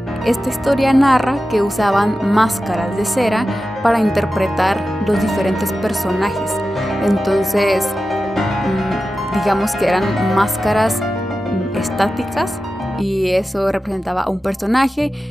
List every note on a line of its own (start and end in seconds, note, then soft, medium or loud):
0.00 0.10 F3 medium
0.00 0.10 D4 medium
0.00 0.10 F4 medium
0.06 1.73 D#1 medium
0.06 1.74 D#2 medium
0.06 0.19 D#5 medium
0.21 0.44 D#4 medium
0.21 0.34 D#5 medium
0.21 0.34 A#5 loud
0.36 0.59 G4 medium
0.49 0.73 D#4 medium
0.49 0.62 D#5 medium
0.49 0.62 A#5 medium
0.63 0.77 A#2 medium
0.63 0.77 D#5 medium
0.63 0.77 A#5 medium
0.79 1.02 A#2 medium
0.94 1.16 D#4 medium
0.94 1.16 G5 medium
1.08 1.30 A#2 medium
1.08 1.20 D#5 medium
1.08 1.21 A#5 medium
1.22 1.45 G4 medium
1.36 1.59 D#4 medium
1.36 1.48 D#5 medium
1.36 1.49 A#5 medium
1.50 1.63 A#2 medium
1.50 1.63 D#5 medium
1.50 1.63 A#5 medium
1.64 1.78 A#2 medium
1.78 3.44 C2 medium
1.78 1.90 D#5 medium
1.92 2.14 D#4 medium
1.92 2.04 D#5 medium
1.92 2.05 A#5 loud
2.06 2.29 G4 medium
2.20 2.43 D#4 medium
2.20 2.32 D#5 medium
2.20 2.33 A#5 medium
2.33 2.46 G2 medium
2.33 2.47 D#5 medium
2.33 2.47 A#5 medium
2.48 2.71 G2 medium
2.62 2.86 D#4 medium
2.62 2.85 G5 medium
2.76 2.99 G2 medium
2.76 2.89 D#5 medium
2.76 2.90 A#5 medium
2.91 3.14 G4 medium
3.06 3.28 D#4 medium
3.06 3.18 D#5 medium
3.06 3.19 A#5 medium
3.20 3.32 G2 medium
3.20 3.32 D#5 medium
3.20 3.33 A#5 medium
3.34 3.48 G2 medium
3.47 5.09 G#1 medium
3.47 5.10 G#2 loud
3.47 3.61 D#5 medium
3.62 3.84 D#4 medium
3.62 3.74 D#5 medium
3.62 3.74 G#5 medium
3.76 3.98 C5 medium
3.90 4.12 D#4 medium
3.90 4.02 D#5 medium
3.90 4.02 G#5 medium
4.05 4.17 D#3 medium
4.05 4.16 D#5 medium
4.05 4.16 G#5 medium
4.18 4.40 D#3 medium
4.32 4.53 D#4 medium
4.32 4.53 C6 loud
4.45 4.67 D#3 medium
4.45 4.57 D#5 medium
4.45 4.57 G#5 medium
4.59 4.81 C5 medium
4.72 4.94 D#4 medium
4.72 4.85 D#5 medium
4.72 4.85 G#5 medium
4.86 4.99 D#3 medium
4.86 4.98 D#5 medium
4.86 4.99 G#5 medium
5.00 5.14 D#3 medium
5.13 6.72 G1 loud
5.13 6.73 G2 loud
5.13 5.27 D#5 medium
5.28 5.49 D#4 medium
5.28 5.40 D#5 medium
5.28 5.40 A#5 loud
5.42 5.63 A#4 medium
5.55 5.77 D#4 medium
5.55 5.67 D#5 medium
5.55 5.67 A#5 medium
5.69 5.80 G3 medium
5.69 5.81 D#5 medium
5.69 5.81 A#5 medium
5.82 6.04 G3 medium
5.95 6.17 D#4 medium
5.95 6.08 A#5 medium
6.09 6.31 G3 medium
6.09 6.21 D#5 medium
6.09 6.22 A#5 loud
6.22 6.44 A#4 loud
6.36 6.58 D#4 medium
6.36 6.48 D#5 medium
6.36 6.48 A#5 medium
6.49 6.62 G3 medium
6.49 6.62 D#5 medium
6.49 6.62 A#5 loud
6.63 6.77 G3 loud
6.75 8.32 C2 loud
6.75 8.33 C3 loud
6.75 6.88 D#5 loud
6.89 7.11 D#4 medium
6.89 7.02 D#5 medium
6.89 7.02 G5 medium
7.03 7.24 C5 medium
7.16 7.38 D#4 medium
7.16 7.29 D#5 medium
7.16 7.29 G5 medium
7.30 7.42 G3 loud
7.30 7.42 D#5 loud
7.30 7.43 G5 loud
7.43 7.65 G3 medium
7.57 7.78 D#4 loud
7.57 7.78 C6 loud
7.71 7.92 G3 loud
7.71 7.83 D#5 medium
7.71 7.83 G5 loud
7.84 8.05 C5 loud
7.97 8.18 D#4 loud
7.97 8.09 D#5 loud
7.97 8.09 G5 loud
8.10 8.22 G3 loud
8.10 8.22 D#5 loud
8.10 8.22 G5 loud
8.24 8.37 G3 loud
8.36 9.97 G#1 loud
8.36 9.98 G#2 loud
8.36 8.48 F5 loud
8.50 8.62 F5 medium
8.50 8.63 G#5 loud
8.63 8.85 C5 loud
8.78 8.90 F5 medium
8.78 8.90 G#5 loud
8.91 9.03 G#3 loud
8.91 9.04 F5 loud
8.91 9.04 G#5 loud
9.04 9.26 G#3 loud
9.18 9.40 C6 loud
9.32 9.54 G#3 loud
9.32 9.45 F5 loud
9.32 9.45 G#5 loud
9.46 9.68 C5 loud
9.60 9.72 F5 medium
9.60 9.73 G#5 loud
9.74 9.86 G#3 loud
9.74 9.86 F5 medium
9.74 9.87 G#5 loud
9.87 10.02 G#3 loud
10.01 10.83 A1 loud
10.01 10.84 A2 loud
10.01 10.15 D#5 loud
10.16 10.28 D#5 medium
10.16 10.29 F#5 loud
10.30 10.52 C5 medium
10.44 10.57 D#5 medium
10.44 10.57 F#5 loud
10.58 10.71 A3 medium
10.58 10.70 D#5 medium
10.58 10.71 F#5 loud
10.73 10.86 A3 medium
10.87 11.73 A#2 loud
10.87 11.00 D5 medium
11.01 11.14 D5 medium
11.01 11.14 F5 loud
11.16 11.39 A#4 medium
11.30 11.43 D5 medium
11.30 11.44 F5 medium
11.45 11.59 F3 medium
11.45 11.59 D5 medium
11.45 11.59 F5 medium
11.60 11.75 F3 medium
11.74 13.02 D#1 medium
11.74 13.02 D#2 loud
11.74 11.89 D#5 medium
11.90 12.04 D#5 medium
11.90 12.04 G5 medium
12.05 12.29 A#4 medium
12.20 12.33 D#5 medium
12.20 12.33 G5 medium
12.35 12.48 A#2 medium
12.35 12.48 D#5 medium
12.35 12.48 G5 medium
12.49 12.73 A#2 medium
12.64 12.88 A#5 loud
12.79 13.02 A#2 medium
12.79 12.93 D#5 medium
12.79 12.93 G5 medium
12.94 13.02 A#4 medium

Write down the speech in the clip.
esta historia narra que usaban máscaras de cera para interpretar los diferentes personajes. Entonces, digamos que eran máscaras mm, estáticas y eso representaba a un personaje.